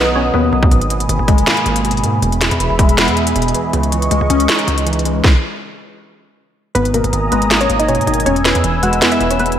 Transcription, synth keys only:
0.00 0.14 B2 medium
0.00 0.33 D#3 medium
0.00 0.51 F#3 medium
0.00 0.71 B3 medium
0.00 0.71 D#4 medium
0.15 0.72 B2 medium
0.34 0.71 D#3 medium
0.53 0.71 F#3 medium
0.72 1.65 G#2 medium
0.90 1.84 B2 medium
1.09 2.02 D#3 medium
1.28 2.22 G#3 loud
1.47 2.23 A#3 medium
1.66 2.22 G#2 medium
1.85 2.22 B2 medium
2.04 2.22 D#3 medium
2.22 3.15 E2 medium
2.42 3.34 B2 medium
2.60 3.53 E3 medium
2.79 3.74 G#3 loud
2.98 3.73 B3 medium
3.17 3.73 E2 medium
3.36 3.73 B2 medium
3.55 3.73 E3 medium
3.74 4.66 C#3 medium
3.92 4.85 E3 medium
4.11 5.04 G#3 medium
4.30 5.24 C#4 loud
4.49 5.24 D#4 medium
4.68 5.24 C#3 medium
4.87 5.24 E3 medium
5.06 5.24 G#3 medium
6.75 7.68 G#2 medium
6.94 7.87 B2 medium
7.13 8.06 D#3 medium
7.32 8.26 G#3 medium
7.51 8.26 A#3 medium
7.70 8.26 G#2 medium
7.89 8.26 B2 medium
8.07 8.26 D#3 medium
8.26 9.19 E2 medium
8.45 9.38 B2 medium
8.64 9.57 E3 medium
8.83 9.58 G#3 loud
9.02 9.58 B3 medium
9.20 9.58 E2 medium
9.39 9.58 B2 medium

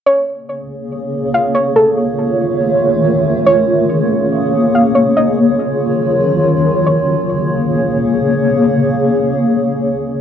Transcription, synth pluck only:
0.06 1.30 C#5 loud
1.34 1.54 F5 medium
1.55 1.75 C#5 medium
1.76 3.42 A4 medium
3.46 4.70 C#5 loud
4.75 4.95 F5 medium
4.95 5.15 C#5 medium
5.17 5.98 D#5 loud
6.87 8.10 C#5 medium

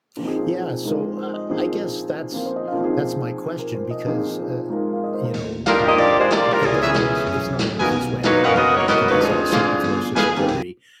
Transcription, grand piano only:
0.17 1.47 A#2 soft
0.17 1.48 F3 soft
0.22 1.49 C4 soft
0.22 0.84 D#4 soft
0.28 1.50 G#4 soft
0.84 1.49 G#3 soft
0.84 1.49 D#4 soft
0.84 1.50 F4 soft
0.84 1.00 A#4 soft
1.02 1.24 A#4 soft
1.17 1.41 C5 soft
1.34 1.56 D#5 soft
1.50 2.71 A#2 soft
1.50 2.31 F3 soft
1.50 2.32 C4 soft
1.50 2.78 D#4 soft
1.50 2.78 G#4 soft
2.32 2.74 F3 soft
2.32 2.77 A#3 soft
2.32 2.77 C4 soft
2.32 2.78 F4 soft
2.32 2.51 A#4 soft
2.46 2.64 C5 soft
2.56 2.72 D#5 soft
2.68 2.83 F5 soft
2.72 4.03 A#2 soft
2.72 4.05 F3 soft
2.78 4.06 C4 soft
2.78 4.06 D#4 soft
2.84 4.07 G#4 medium
3.59 3.81 A#4 soft
3.75 3.99 C5 soft
3.91 4.13 D#5 soft
4.07 5.35 A#2 soft
4.07 5.35 F3 soft
4.07 5.35 C4 soft
4.07 4.69 D#4 soft
4.07 5.36 G#4 medium
4.69 5.34 G#3 soft
4.69 5.34 D#4 soft
4.69 5.35 F4 soft
4.69 5.23 A#4 soft
4.93 5.08 F5 soft
5.04 5.22 D#5 soft
5.14 5.30 C5 soft
5.25 5.40 A#4 soft
5.88 6.29 F3 medium
5.88 6.29 D4 soft
5.88 6.29 D#4 soft
5.88 6.29 G4 medium
7.81 7.91 D#3 medium
7.81 7.91 A#3 medium
7.81 7.91 B3 medium
7.81 7.91 F#4 medium
9.09 9.19 D3 medium
9.09 9.20 G#3 medium
9.09 9.20 C4 soft
9.09 9.20 F4 medium
10.37 10.48 D#3 medium
10.37 10.48 A#3 medium
10.37 10.48 C4 medium
10.37 10.48 G4 medium

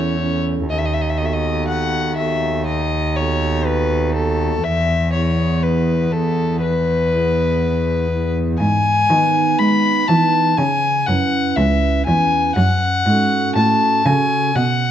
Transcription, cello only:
0.00 0.65 E2 medium
0.69 4.61 D#2 medium
4.65 8.56 E2 medium
8.60 9.06 G#2 medium
9.10 9.56 D#3 medium
9.59 10.05 G#3 medium
10.09 10.55 E3 medium
10.58 11.04 C#3 medium
11.08 11.54 F#2 medium
11.57 12.03 C#2 medium
12.07 12.53 E2 medium
12.56 13.03 F#2 medium
13.06 13.52 G#2 medium
13.56 14.02 A2 medium
14.05 14.52 C#3 medium
14.55 14.90 B2 medium

